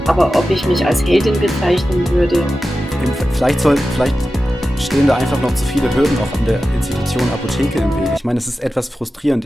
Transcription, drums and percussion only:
0.06 kick, closed hi-hat
0.20 closed hi-hat
0.35 snare, closed hi-hat
0.63 closed hi-hat
0.77 closed hi-hat
0.92 kick, closed hi-hat
1.06 closed hi-hat
1.20 closed hi-hat
1.35 closed hi-hat
1.49 snare, closed hi-hat
1.77 kick, closed hi-hat
1.92 closed hi-hat, mid tom
2.06 kick, closed hi-hat
2.35 closed hi-hat
2.49 closed hi-hat
2.63 snare, closed hi-hat
2.92 closed hi-hat
3.06 closed hi-hat
3.20 kick, closed hi-hat
3.35 closed hi-hat
3.49 closed hi-hat
3.63 closed hi-hat
3.77 snare, closed hi-hat
4.06 kick, closed hi-hat
4.20 closed hi-hat
4.34 kick, closed hi-hat
4.63 kick, closed hi-hat
4.77 closed hi-hat
4.92 snare, closed hi-hat
5.20 closed hi-hat
5.35 closed hi-hat
5.49 kick, closed hi-hat
5.63 closed hi-hat
5.77 closed hi-hat
5.92 closed hi-hat
6.06 snare, closed hi-hat
6.34 kick, closed hi-hat
6.49 closed hi-hat, mid tom
6.63 kick, closed hi-hat
6.92 closed hi-hat
7.06 closed hi-hat
7.20 snare, closed hi-hat
7.49 closed hi-hat
7.63 closed hi-hat
7.77 kick, closed hi-hat
7.92 closed hi-hat
8.06 closed hi-hat

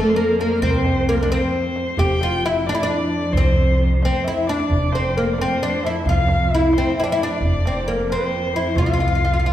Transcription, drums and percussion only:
0.17 tombak ka
0.40 tombak tek
0.63 tombak dum
0.85 tombak tek
1.30 tombak tek
1.53 tombak ka
1.76 tombak tek
1.98 tombak dum
2.21 tombak tek
2.66 tombak tek
2.89 tombak ka
3.34 tombak dum
4.02 tombak tek
4.26 tombak tek
4.37 tombak ka
4.49 tombak tek
4.59 tombak ka
4.71 tombak dum
4.93 tombak tek
5.38 tombak tek
5.61 tombak ka
5.83 tombak tek
6.06 tombak dum
6.28 tombak tek
6.73 tombak tek
6.96 tombak ka
7.19 tombak tek
7.42 tombak dum
7.65 tombak tek
8.10 tombak tek
8.32 tombak ka
8.54 tombak tek
8.77 tombak dum
8.99 tombak tek
9.23 tombak ka
9.45 tombak tek

